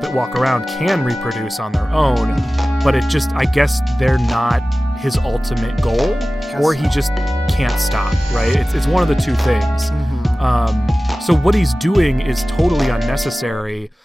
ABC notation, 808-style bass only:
X:1
M:4/4
L:1/16
Q:1/4=141
K:A
V:1 name="808-style bass" clef=bass
z16 | A,,,6 C,,8- C,,2 | B,,,6 B,,,2 z2 B,,,4 z2 | D,,,3 E,,,3 D,,,6 z4 |
=G,,,4 D,,2 G,,,6 G,,,3 =G,, | A,,,6 C,,8- C,,2 | B,,,6 B,,,2 z2 B,,,4 z2 | D,,,3 E,,,3 D,,,6 z4 |]